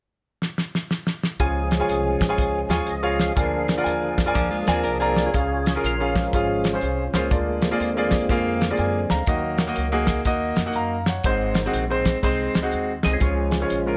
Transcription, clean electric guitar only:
4.35 F3 D4
4.51 G#3 F4
4.68 C4 G#4
4.84 D4 A#4
5.00 C4 G#4

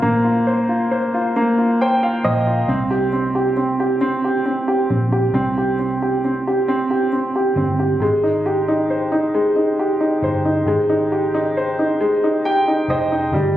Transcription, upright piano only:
Already playing: A#3 F4 C5
0.02 A#3
0.24 F4
0.47 C5
0.69 F4
0.91 C5
1.14 F4
1.36 A#3
1.58 F4
1.81 C5 G5
2.03 F4 F5
2.24 C5 D#5
2.47 F4
2.68 C4
2.91 G4
3.13 C4
3.35 G4
3.57 C4
3.80 G4
4.01 C4
4.24 G4
4.46 C4
4.68 G4
4.90 C4
5.12 G4
5.34 C4
5.58 G4
5.79 C4
6.02 G4
6.25 C4
6.47 G4
6.68 C4
6.91 G4
7.13 C4
7.36 G4
7.57 C4
7.79 G4
8.02 G#3
8.23 D#4
8.46 G4
8.68 D#4
8.90 C5
9.12 D#4
9.35 G#3
9.56 D#4
9.79 G4
10.01 D#4
10.24 C5
10.45 D#4
10.68 G#3
10.89 D#4
11.12 G4
11.34 D#4
11.57 C5
11.79 D#4
12.01 G#3
12.24 D#4
12.45 G4 G5
12.68 D#4
12.90 C5 D#5
13.12 D#4
13.34 G3

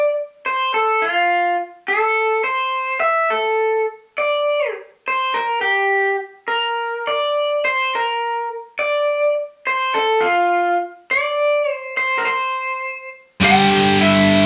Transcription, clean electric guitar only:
Already playing: D5
0.46 C5
0.74 A4
1.02 F4
1.88 A4
2.44 C5
3.00 E5
3.30 A4
4.18 D5
5.08 C5
5.34 A#4
5.61 G4
6.48 A#4
7.07 D5
7.65 C5
7.95 A#4
8.79 D5
9.67 C5
9.94 A4
10.21 F4
11.11 D5
11.71 C5
11.97 C5
12.18 A#4
12.25 C5
13.43 G4 G5
14.01 E4 E5

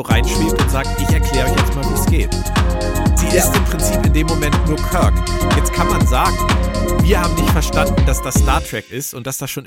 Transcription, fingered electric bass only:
0.10 F#2
0.35 F#1
0.48 F#1
0.60 F#2
0.84 F#1
0.97 F#1
1.09 F#2
1.33 F#1
1.46 F#1
1.58 F#2
1.82 F#1
1.95 F#1
2.07 F2
2.32 F1
2.45 F1
2.56 F2
2.81 F1
2.94 F1
3.06 F2
3.30 F1
3.43 F1
3.55 F2
3.79 F1
3.92 F1
4.04 F2
4.29 F1
4.42 F1
4.53 F2
4.78 F1
4.91 F1
5.02 F2
5.27 F1
5.41 F1
5.51 F2
5.76 F1
5.89 F1
6.01 F2
6.26 F1
6.39 F1
6.50 F2
6.75 F1
6.88 F1
6.99 F2
7.24 F1
7.38 F1
7.48 F2
7.73 F1
7.86 F1
7.97 C#2
8.35 C#2

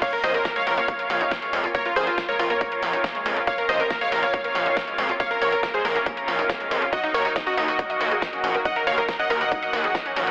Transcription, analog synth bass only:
0.24 A#1
0.67 A#1
1.10 A#1
1.53 F2
1.96 A#1
2.39 A#1
2.83 A#1
3.26 F2
3.69 A#1
4.12 A#1
4.55 A#1
4.98 F2
5.42 A#1
5.85 A#1
6.28 A#1
6.71 F2
7.14 D#2
7.57 D#2
8.01 D#2
8.44 A#1
8.87 D#2
9.30 D#2
9.73 D#2
10.16 A#1

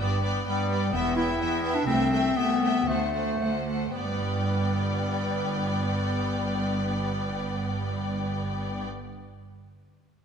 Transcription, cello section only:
0.00 G2
0.46 G2
0.93 E2
1.39 E2
1.86 C2
2.35 C2
2.86 D2
3.39 D2
3.96 G2

